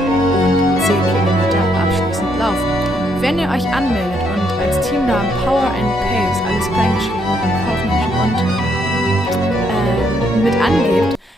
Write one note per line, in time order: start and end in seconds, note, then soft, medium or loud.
0.00 0.79 C#4 medium
0.07 0.78 F#1 medium
0.07 0.75 F#2 medium
0.07 0.78 F#2 medium
0.07 0.78 A#4 loud
0.07 0.16 A#4 medium
0.07 0.77 F#5 loud
0.20 0.32 F#4 medium
0.31 0.55 F#4 medium
0.31 0.44 C#5 medium
0.44 0.56 A#4 medium
0.55 0.67 F#4 medium
0.55 1.48 F#4 medium
0.67 0.79 G4 medium
0.78 1.50 G1 medium
0.78 1.45 G2 medium
0.78 1.50 G2 medium
0.78 2.21 E4 medium
0.78 0.91 E5 loud
0.78 0.90 C#6 loud
0.90 1.03 D4 medium
0.90 1.01 D5 medium
0.90 1.03 B5 medium
1.02 1.14 B4 medium
1.02 1.07 C#5 medium
1.02 1.14 A5 loud
1.14 1.27 D4 medium
1.14 1.19 B4 medium
1.14 1.26 G5 loud
1.25 1.38 B3 medium
1.25 1.31 D5 medium
1.25 1.38 B5 loud
1.38 1.50 C#4 medium
1.38 1.52 C#5 medium
1.38 1.50 A5 loud
1.49 2.20 F#1 medium
1.49 2.17 F#2 medium
1.49 2.20 F#2 medium
1.49 2.21 E4 medium
1.49 1.63 B4 medium
1.49 1.61 G5 loud
1.62 1.74 E4 medium
1.62 1.73 A#4 medium
1.62 1.66 F#5 medium
1.73 1.78 G4 medium
1.73 1.86 C#5 medium
1.73 1.85 E5 medium
1.85 1.98 A#4 medium
1.85 1.98 B4 medium
1.85 1.97 G5 loud
1.96 2.10 E4 medium
1.96 2.11 A#4 medium
1.96 2.09 F#5 medium
2.09 2.22 F#4 soft
2.09 2.20 C#5 medium
2.09 2.22 A#5 medium
2.21 2.92 B1 medium
2.21 2.89 B2 medium
2.21 2.92 B2 medium
2.21 3.45 D4 medium
2.21 3.42 F#4 medium
2.21 3.39 D5 medium
2.21 3.41 B5 loud
2.33 2.46 D4 soft
2.45 2.58 B4 medium
2.57 2.70 F#4 medium
2.68 2.81 D4 medium
2.80 2.93 E4 soft
2.92 3.65 F#1 medium
2.92 3.61 F#2 medium
2.92 3.65 F#2 medium
2.92 3.05 D4 medium
3.05 3.18 B4 medium
3.16 3.29 F#4 medium
3.29 3.42 B4 medium
3.41 3.54 F#4 medium
3.53 3.65 B3 soft
3.64 3.73 B1 medium
3.64 3.86 B2 medium
3.64 3.73 B2 medium
3.64 5.73 F#4 medium
3.64 7.14 F#4 medium
3.64 3.76 F#5 medium
3.64 3.76 B5 loud
3.76 3.89 D4 medium
3.76 3.89 F#5 medium
3.76 3.89 A5 medium
3.88 3.97 D2 medium
3.88 3.97 D3 medium
3.88 4.10 D3 medium
3.88 4.01 B4 medium
3.88 4.02 E5 medium
3.88 4.01 G5 loud
4.00 4.13 F#4 medium
4.00 4.12 D5 medium
4.00 4.13 F#5 medium
4.12 4.36 E2 medium
4.12 4.34 E3 medium
4.12 4.36 E3 medium
4.12 4.25 D4 medium
4.12 4.27 F#5 medium
4.12 4.24 A5 medium
4.24 4.36 E4 soft
4.24 4.38 E5 medium
4.24 4.36 G5 medium
4.36 4.44 F#2 medium
4.36 4.57 F#3 medium
4.36 4.44 F#3 medium
4.36 4.48 D4 medium
4.36 4.60 D5 medium
4.36 4.60 F#5 loud
4.48 4.60 B4 medium
4.59 4.83 D2 medium
4.59 4.83 D3 medium
4.59 4.81 D3 medium
4.59 4.72 F#4 medium
4.59 4.86 C#5 medium
4.59 4.83 E5 loud
4.71 4.83 B4 medium
4.82 4.91 B1 medium
4.82 5.04 B2 medium
4.82 4.91 B2 medium
4.82 4.95 F#4 medium
4.82 5.07 B4 medium
4.82 5.06 D5 medium
4.94 5.06 B3 soft
5.05 5.14 A#1 medium
5.05 5.27 A#2 medium
5.05 5.15 A#2 medium
5.05 5.19 C#5 medium
5.05 5.18 F#5 medium
5.17 5.30 C#4 medium
5.17 5.32 E5 medium
5.17 5.30 G5 medium
5.29 5.54 B1 medium
5.29 5.51 B2 medium
5.29 5.54 B2 medium
5.29 5.42 C#5 medium
5.29 5.43 D5 medium
5.29 5.42 F#5 loud
5.42 5.54 F#4 medium
5.42 5.56 C#5 medium
5.42 5.54 E5 medium
5.53 5.77 C#2 medium
5.53 5.75 C#3 medium
5.53 5.77 C#3 medium
5.53 5.66 C#4 medium
5.53 5.68 D5 medium
5.53 5.65 F#5 medium
5.65 5.77 D4 soft
5.65 5.78 A#5 medium
5.65 5.78 C#6 medium
5.77 5.85 B1 medium
5.77 5.98 B2 medium
5.77 5.85 B2 medium
5.77 6.48 B4 medium
5.77 6.47 F#5 medium
5.77 6.46 B5 loud
5.88 6.01 D4 medium
6.00 6.24 G1 medium
6.00 6.22 G2 medium
6.00 6.24 G2 medium
6.00 6.13 B4 medium
6.12 6.25 F#4 medium
6.24 6.32 F#1 medium
6.24 6.45 F#2 medium
6.24 6.33 F#2 medium
6.24 6.37 D4 medium
6.36 6.48 E4 soft
6.47 6.71 E1 medium
6.47 6.69 E2 medium
6.47 6.71 E2 medium
6.47 7.17 A4 medium
6.47 6.59 B5 medium
6.47 6.59 E6 loud
6.59 6.72 G4 medium
6.59 6.65 B5 medium
6.59 6.64 D6 loud
6.71 6.94 F#1 medium
6.71 6.93 F#2 medium
6.71 6.95 F#2 medium
6.71 6.84 E5 medium
6.71 6.85 A5 medium
6.71 6.83 C#6 loud
6.83 6.95 B4 medium
6.83 6.97 G5 medium
6.83 6.95 B5 loud
6.94 7.02 A1 medium
6.94 7.16 A2 medium
6.94 7.04 A2 medium
6.94 7.07 G4 medium
6.94 7.06 B5 medium
6.94 7.06 D6 loud
7.07 7.19 A4 soft
7.07 7.20 A5 medium
7.07 7.19 C#6 medium
7.17 7.41 G1 medium
7.17 7.41 G2 medium
7.17 7.40 G2 medium
7.17 7.87 E4 medium
7.17 7.89 G4 medium
7.17 7.31 G4 medium
7.17 7.44 G5 loud
7.17 7.41 B5 loud
7.30 7.43 E5 medium
7.42 7.65 F#1 medium
7.42 7.65 F#2 medium
7.42 7.63 F#2 medium
7.42 7.54 B4 medium
7.42 7.66 F#5 medium
7.42 7.65 A5 loud
7.54 7.66 E5 medium
7.65 7.88 E1 medium
7.65 7.88 E2 medium
7.65 7.86 E2 medium
7.65 7.78 B4 medium
7.65 7.88 E5 medium
7.65 7.89 G5 loud
7.78 7.89 E4 medium
7.87 8.11 D#2 medium
7.87 8.10 D#2 medium
7.87 8.56 B3 medium
7.87 8.56 F#4 medium
7.87 8.04 F#5 loud
7.87 8.00 B5 loud
8.01 8.13 F#4 medium
8.01 8.12 A5 medium
8.01 8.12 C#6 loud
8.11 8.34 E1 medium
8.11 8.35 E2 medium
8.11 8.33 E2 medium
8.11 8.24 B4 medium
8.11 8.26 G5 medium
8.11 8.23 B5 loud
8.24 8.36 F#4 medium
8.24 8.34 F#5 medium
8.24 8.36 A5 medium
8.34 8.58 F#1 medium
8.34 8.58 F#2 medium
8.34 8.57 F#2 medium
8.34 8.48 B3 medium
8.34 8.39 G5 medium
8.34 8.47 B5 loud
8.47 8.59 C#4 soft
8.47 8.61 D#6 medium
8.47 8.53 F#6 loud
8.57 8.81 E1 medium
8.57 8.81 E2 medium
8.57 8.80 E2 medium
8.57 9.26 B3 medium
8.57 9.28 G4 medium
8.57 9.28 B5 loud
8.57 9.27 E6 loud
8.72 8.83 G4 medium
8.81 9.05 F#1 medium
8.81 9.04 F#2 medium
8.81 9.03 F#2 medium
8.81 8.95 E5 medium
8.94 9.06 B4 medium
9.04 9.13 G1 medium
9.04 9.26 G2 medium
9.04 9.13 G2 medium
9.04 9.17 G4 medium
9.17 9.28 A4 soft
9.27 9.51 F#1 medium
9.27 9.49 F#2 medium
9.27 9.51 F#2 medium
9.27 9.96 A#3 medium
9.27 9.96 F#4 medium
9.27 9.39 C#5 medium
9.27 9.40 F#5 loud
9.39 9.52 F#4 medium
9.39 9.52 C#5 medium
9.39 9.45 E5 loud
9.50 9.74 A#1 medium
9.50 9.72 A#2 medium
9.50 9.75 A#2 medium
9.50 9.63 B4 medium
9.50 9.64 C#5 medium
9.50 9.63 D5 loud
9.62 9.73 A#4 medium
9.62 9.76 A#4 medium
9.62 9.75 C#5 medium
9.73 9.97 B1 medium
9.73 9.96 B2 medium
9.73 9.98 B2 medium
9.73 9.87 F#4 medium
9.73 9.78 D5 medium
9.73 9.87 F#5 medium
9.85 9.98 G4 soft
9.85 9.90 C#5 medium
9.85 9.98 E5 loud
9.97 10.21 C#2 medium
9.97 10.19 C#3 medium
9.97 10.22 C#3 medium
9.97 10.66 A#3 medium
9.97 10.10 F#4 medium
9.97 11.15 A#4 medium
9.97 10.05 B4 loud
9.97 10.21 D5 loud
10.10 10.22 C#5 medium
10.21 10.45 A#1 medium
10.21 10.43 A#2 medium
10.21 10.45 A#2 medium
10.21 10.29 A#4 medium
10.21 10.34 A#4 medium
10.21 10.45 C#5 loud
10.33 10.45 C#5 medium
10.43 10.52 F#1 medium
10.43 10.65 F#2 medium
10.43 10.53 F#2 medium
10.43 10.66 G4 medium
10.43 10.57 A#4 medium
10.43 10.68 B4 loud
10.56 10.68 C#4 medium
10.66 10.75 F1 medium
10.66 10.89 F2 medium
10.66 10.77 F2 medium
10.66 11.15 C#4 medium
10.66 10.81 G#4 loud
10.66 10.80 C#5 loud
10.79 10.91 G#4 medium
10.79 10.90 C5 medium
10.79 10.92 D#5 loud
10.90 10.99 G1 medium
10.90 11.12 G2 medium
10.90 11.01 G2 medium
10.90 11.03 A#4 loud
10.90 11.02 C#5 loud
10.90 11.03 C#5 medium
11.02 11.13 G#4 medium
11.02 11.15 G#4 medium
11.02 11.14 C5 loud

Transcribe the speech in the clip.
und 10 Kilometer abschließend Laufen. Wenn ihr euch anmeldet und als Teamnamen Power and Pace, alles kleingeschrieben mit einem kaufmännischen und, ähm, mit angebt,